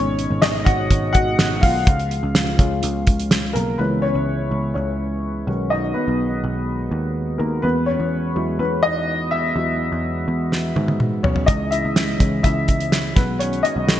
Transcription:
0.00 0.26 G#1 medium
0.00 1.85 B2 medium
0.00 1.85 D#3 medium
0.00 1.58 G#3 medium
0.00 1.85 G#3 medium
0.00 1.59 B3 medium
0.00 0.40 C#4 medium
0.00 0.42 D#4 medium
0.00 1.83 D#4 medium
0.00 0.44 C#5 loud
0.19 closed hi-hat medium
0.30 0.64 G#1 medium
0.42 0.65 D#4 medium
0.42 0.67 D#5 loud
0.42 snare loud
0.42 closed hi-hat medium
0.65 0.89 G#1 medium
0.65 1.11 F#4 medium
0.65 1.11 F#5 loud
0.65 kick loud
0.65 closed hi-hat medium
0.91 1.35 G#1 loud
0.91 kick medium
0.91 closed hi-hat medium
1.13 1.59 F#4 medium
1.13 1.63 F#5 loud
1.13 kick loud
1.13 closed hi-hat medium
1.39 1.61 G#1 medium
1.39 snare medium
1.39 closed hi-hat medium
1.61 1.85 B1 medium
1.61 2.58 F4 medium
1.61 3.50 F5 medium
1.61 kick medium
1.61 open hi-hat medium
1.87 2.21 C#2 loud
1.87 3.78 C#3 medium
1.87 3.78 F3 medium
1.87 3.77 G#3 medium
1.87 3.77 F4 medium
1.87 kick loud
1.87 closed hi-hat loud
1.99 closed hi-hat soft
2.11 closed hi-hat medium
2.23 2.57 C#2 medium
2.35 snare loud
2.35 closed hi-hat medium
2.59 2.81 C#2 medium
2.59 3.75 G#3 soft
2.59 3.75 C#4 soft
2.59 3.76 F4 medium
2.59 kick loud
2.59 closed hi-hat medium
2.83 3.52 C#2 loud
2.83 closed hi-hat medium
3.07 kick medium
3.07 closed hi-hat medium
3.19 closed hi-hat medium
3.31 snare loud
3.31 closed hi-hat medium
3.53 3.78 B1 medium
3.53 3.78 A#3 medium
3.53 3.77 A#4 medium
3.53 closed hi-hat medium
3.78 4.13 C#2 medium
3.78 5.46 C#3 medium
3.78 4.11 E3 soft
3.78 5.46 E3 soft
3.78 13.99 G#3 medium
3.78 4.12 G#3 soft
3.78 4.02 B3 medium
3.78 4.03 C#4 medium
3.78 5.46 E4 medium
3.78 4.03 B4 medium
4.02 4.72 C#4 medium
4.02 4.73 C#5 medium
4.15 4.49 C#2 medium
4.51 4.74 C#2 medium
4.74 5.44 C#2 medium
4.74 5.47 C#4 medium
4.74 5.74 C#5 medium
5.47 5.92 B1 medium
5.47 5.79 D#3 soft
5.47 7.62 D#3 medium
5.47 5.80 G#3 soft
5.47 11.45 B3 soft
5.47 5.80 C#4 medium
5.47 11.45 F#4 medium
5.70 5.94 D#4 medium
5.70 5.96 D#5 medium
5.94 7.36 B3 medium
5.94 7.43 B4 medium
6.08 6.41 B1 medium
6.44 6.88 B1 medium
6.91 7.36 D#2 medium
7.38 7.62 D#2 medium
7.38 7.63 A#3 medium
7.38 7.64 A#4 medium
7.62 7.97 E2 medium
7.62 11.44 E3 medium
7.62 7.87 B3 medium
7.62 7.88 B4 medium
7.86 8.56 C#4 medium
7.86 8.61 C#5 medium
8.00 8.33 E2 medium
8.35 8.58 E2 medium
8.35 9.04 F#3 soft
8.35 9.04 G#3 soft
8.35 9.05 E4 medium
8.59 9.52 E2 medium
8.59 8.83 B3 medium
8.59 8.84 B4 medium
8.83 9.29 D#4 medium
8.83 9.33 D#5 loud
9.31 9.56 E4 medium
9.31 11.30 E5 loud
9.56 9.90 E2 medium
9.56 9.88 F#3 soft
9.56 9.89 G#3 soft
9.56 9.89 E4 medium
9.92 10.26 E2 medium
10.28 10.73 E2 medium
10.52 snare soft
10.76 11.21 G#2 medium
10.76 high tom medium
10.88 high tom medium
11.00 mid tom medium
11.23 11.46 B1 medium
11.23 11.47 C#4 medium
11.23 11.49 C#5 medium
11.23 floor tom medium
11.36 floor tom medium
11.46 11.82 C#2 medium
11.46 13.14 C#3 medium
11.46 13.14 E3 medium
11.46 11.71 D#4 medium
11.46 13.14 E4 medium
11.46 11.72 D#5 medium
11.46 kick loud
11.46 closed hi-hat medium
11.71 12.41 E4 medium
11.71 12.42 E5 medium
11.71 closed hi-hat medium
11.85 12.18 C#2 medium
11.96 snare medium
11.96 closed hi-hat medium
12.19 12.43 C#2 medium
12.19 12.52 E3 soft
12.19 12.52 G#3 soft
12.19 12.52 C#4 soft
12.19 kick medium
12.19 closed hi-hat medium
12.43 13.13 C#2 medium
12.43 13.13 E4 medium
12.43 13.12 E5 medium
12.43 kick medium
12.43 closed hi-hat medium
12.68 kick medium
12.68 closed hi-hat medium
12.80 closed hi-hat medium
12.92 snare medium
12.92 closed hi-hat medium
13.15 13.61 B1 medium
13.15 13.99 D#3 medium
13.15 13.99 B3 soft
13.15 13.40 B3 medium
13.15 13.99 F#4 medium
13.15 13.41 B4 medium
13.15 kick medium
13.15 snare soft
13.15 closed hi-hat medium
13.39 13.63 C#4 medium
13.39 13.65 C#5 medium
13.39 closed hi-hat medium
13.53 closed hi-hat soft
13.63 13.99 D#4 medium
13.63 13.99 D#5 medium
13.63 closed hi-hat medium
13.76 13.99 B1 medium
13.87 13.99 D#3 medium
13.87 13.99 G#3 soft
13.87 13.99 C#4 medium
13.87 snare loud
13.87 closed hi-hat medium

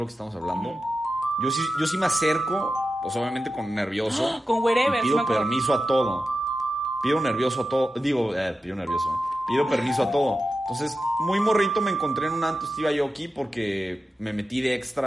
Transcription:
0.41 0.48 A#5 medium
0.48 0.84 A5 medium
0.83 1.04 A#5 medium
1.05 1.21 C6 medium
1.22 1.60 D6 medium
1.59 1.75 E6 medium
1.74 1.89 F6 medium
1.90 1.98 E6 medium
1.99 2.14 D6 medium
1.99 2.02 E6 medium
2.13 2.25 E6 medium
2.24 2.36 D6 medium
2.35 2.48 E6 medium
2.48 2.61 D6 medium
2.60 2.75 C6 medium
2.75 3.61 G5 medium
4.49 4.68 A#5 medium
4.68 4.84 C6 medium
4.85 4.99 D6 medium
5.00 5.15 D6 medium
5.15 5.27 C6 medium
5.27 5.39 D6 medium
5.38 5.50 E6 medium
5.50 5.60 D6 medium
5.61 5.73 D6 medium
5.71 5.85 E6 medium
5.84 5.99 D6 medium
5.99 6.28 C6 medium
6.26 6.49 D6 medium
6.47 6.61 C6 medium
6.60 6.85 D6 medium
6.85 7.01 C6 medium
7.01 7.77 D6 medium
8.87 9.49 C6 medium
9.47 9.60 A#5 medium
9.59 9.82 A5 medium
9.83 9.87 A5 soft
9.88 10.04 G5 medium
10.04 10.18 F5 medium
10.17 10.29 G5 medium
10.29 10.40 F5 medium
10.40 10.50 G5 medium
10.52 10.65 G5 medium
10.66 10.99 A5 medium
10.97 11.01 C6 medium
11.02 11.19 A#5 medium
11.17 11.39 C6 medium
11.39 12.81 D6 medium

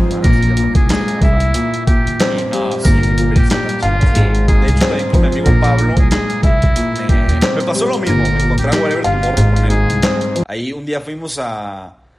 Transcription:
0.00 0.27 G#2 medium
0.00 0.24 F3 medium
0.00 0.24 C4 medium
0.11 closed hi-hat medium
0.24 0.70 A#1 loud
0.24 0.55 A#2 medium
0.24 0.72 A#4 loud
0.24 kick loud
0.24 closed hi-hat medium
0.43 closed hi-hat medium
0.56 1.22 A#2 medium
0.56 closed hi-hat medium
0.75 0.88 C2 medium
0.75 0.88 G#4 medium
0.75 kick loud
0.75 closed hi-hat medium
0.89 1.22 G#3 medium
0.89 1.20 G#4 medium
0.89 snare loud
0.89 clap medium
0.89 closed hi-hat medium
1.08 closed hi-hat soft
1.21 1.51 C2 loud
1.21 1.83 E4 medium
1.21 2.85 E5 medium
1.21 kick medium
1.21 closed hi-hat medium
1.40 closed hi-hat medium
1.54 1.86 A#2 medium
1.54 closed hi-hat loud
1.74 closed hi-hat medium
1.86 2.84 A#2 medium
1.86 2.35 G4 medium
1.86 kick medium
1.86 closed hi-hat medium
2.06 2.19 D#2 medium
2.06 closed hi-hat medium
2.20 2.85 C4 medium
2.20 snare loud
2.20 clap loud
2.20 closed hi-hat medium
2.38 closed hi-hat medium
2.52 2.85 G3 medium
2.52 closed hi-hat medium
2.71 closed hi-hat medium
2.84 3.31 G1 loud
2.84 3.17 A#2 medium
2.84 3.33 A#4 loud
2.84 kick loud
2.84 closed hi-hat medium
3.03 closed hi-hat medium
3.18 4.16 A#2 medium
3.18 closed hi-hat medium
3.36 3.49 A#1 medium
3.36 3.50 G4 medium
3.36 kick medium
3.36 closed hi-hat medium
3.50 4.16 G3 medium
3.50 3.80 G4 medium
3.50 snare loud
3.50 clap medium
3.50 closed hi-hat medium
3.69 closed hi-hat soft
3.82 4.12 G1 medium
3.82 4.44 F4 medium
3.82 4.15 F5 loud
3.82 closed hi-hat medium
4.01 kick medium
4.01 closed hi-hat medium
4.15 4.61 G#1 loud
4.15 4.46 G#2 medium
4.15 closed hi-hat loud
4.35 closed hi-hat medium
4.48 5.46 G#2 medium
4.48 4.96 G#4 medium
4.48 kick medium
4.48 closed hi-hat medium
4.67 4.79 C2 medium
4.67 closed hi-hat medium
4.81 5.46 C4 medium
4.81 snare loud
4.81 clap loud
4.81 closed hi-hat medium
4.99 closed hi-hat medium
5.13 5.46 F3 medium
5.13 kick loud
5.13 closed hi-hat medium
5.32 closed hi-hat medium
5.45 5.92 A#1 loud
5.45 5.77 A#2 medium
5.45 5.94 A#4 loud
5.45 kick loud
5.45 closed hi-hat medium
5.64 closed hi-hat medium
5.78 6.44 A#2 medium
5.78 closed hi-hat medium
5.97 6.09 C2 medium
5.97 6.10 G#4 medium
5.97 kick loud
5.97 closed hi-hat medium
6.10 6.44 G#3 medium
6.10 6.40 G#4 medium
6.10 snare loud
6.10 clap medium
6.10 closed hi-hat medium
6.30 closed hi-hat soft
6.43 6.73 C2 medium
6.43 7.05 E4 medium
6.43 8.07 E5 medium
6.43 kick loud
6.43 closed hi-hat medium
6.62 kick medium
6.62 closed hi-hat medium
6.76 7.08 A#2 medium
6.76 closed hi-hat loud
6.96 closed hi-hat medium
7.09 8.05 A#2 medium
7.09 7.57 G4 medium
7.09 kick medium
7.09 closed hi-hat medium
7.28 7.40 D#2 medium
7.28 closed hi-hat medium
7.41 8.07 C4 medium
7.41 snare loud
7.41 clap loud
7.41 closed hi-hat medium
7.60 closed hi-hat medium
7.74 8.07 G3 medium
7.74 closed hi-hat medium
7.93 closed hi-hat medium
8.07 8.53 G1 loud
8.07 8.39 A#2 medium
8.07 8.55 A#4 loud
8.07 closed hi-hat medium
8.25 closed hi-hat medium
8.40 9.38 A#2 medium
8.40 closed hi-hat medium
8.58 8.71 A#1 medium
8.58 8.70 G4 medium
8.58 closed hi-hat medium
8.71 9.37 G3 medium
8.71 9.01 G4 medium
8.71 snare loud
8.71 clap medium
8.71 closed hi-hat medium
8.91 closed hi-hat soft
9.04 9.34 G1 medium
9.04 9.66 F4 medium
9.04 9.37 F5 loud
9.04 closed hi-hat medium
9.23 closed hi-hat medium
9.37 9.83 G#1 loud
9.37 9.68 G#2 medium
9.37 closed hi-hat loud
9.56 closed hi-hat medium
9.69 10.44 G#2 medium
9.69 10.18 G#4 medium
9.69 closed hi-hat medium
9.89 10.01 C2 medium
9.89 closed hi-hat medium
10.02 10.44 C4 medium
10.02 snare loud
10.02 clap loud
10.02 closed hi-hat medium
10.21 closed hi-hat medium
10.36 10.44 F3 medium
10.36 closed hi-hat medium

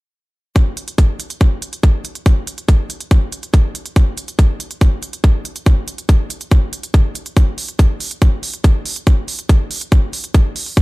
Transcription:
0.56 kick loud
0.56 closed hi-hat medium
0.77 closed hi-hat medium
0.88 closed hi-hat medium
0.98 kick loud
0.98 closed hi-hat medium
1.20 closed hi-hat medium
1.30 closed hi-hat medium
1.41 kick loud
1.41 closed hi-hat medium
1.62 closed hi-hat loud
1.73 closed hi-hat medium
1.83 kick loud
1.83 closed hi-hat medium
2.05 closed hi-hat medium
2.15 closed hi-hat medium
2.26 kick loud
2.26 closed hi-hat medium
2.47 closed hi-hat medium
2.58 closed hi-hat medium
2.69 kick loud
2.69 closed hi-hat medium
2.90 closed hi-hat medium
3.00 closed hi-hat medium
3.11 kick loud
3.11 closed hi-hat medium
3.32 closed hi-hat medium
3.43 closed hi-hat medium
3.54 kick loud
3.54 closed hi-hat medium
3.75 closed hi-hat medium
3.86 closed hi-hat medium
3.96 kick loud
3.96 closed hi-hat medium
4.17 closed hi-hat medium
4.28 closed hi-hat medium
4.39 kick loud
4.39 closed hi-hat medium
4.60 closed hi-hat medium
4.71 closed hi-hat medium
4.81 kick loud
4.81 closed hi-hat medium
5.03 closed hi-hat medium
5.13 closed hi-hat medium
5.24 kick loud
5.24 closed hi-hat medium
5.45 closed hi-hat medium
5.56 closed hi-hat medium
5.66 kick loud
5.66 closed hi-hat medium
5.88 closed hi-hat medium
5.98 closed hi-hat medium
6.09 kick loud
6.09 closed hi-hat medium
6.30 closed hi-hat medium
6.41 closed hi-hat medium
6.51 kick loud
6.51 closed hi-hat medium
6.73 closed hi-hat medium
6.83 closed hi-hat medium
6.94 kick loud
6.94 closed hi-hat medium
7.15 closed hi-hat medium
7.26 closed hi-hat medium
7.37 kick loud
7.37 closed hi-hat medium
7.58 open hi-hat loud
7.69 closed hi-hat medium
7.79 kick loud
7.79 closed hi-hat medium
8.00 open hi-hat loud
8.11 closed hi-hat medium
8.22 kick loud
8.22 closed hi-hat medium
8.43 open hi-hat loud
8.54 closed hi-hat medium
8.64 kick loud
8.64 closed hi-hat medium
8.86 open hi-hat loud
8.96 closed hi-hat medium
9.07 kick loud
9.07 closed hi-hat medium
9.28 open hi-hat loud
9.39 closed hi-hat medium
9.49 kick loud
9.49 closed hi-hat medium
9.71 open hi-hat loud
9.81 closed hi-hat medium
9.92 kick loud
9.92 closed hi-hat medium
10.13 open hi-hat loud
10.24 closed hi-hat medium
10.34 kick loud
10.34 closed hi-hat medium
10.56 open hi-hat loud
10.66 open hi-hat medium
10.77 kick loud
10.77 closed hi-hat medium

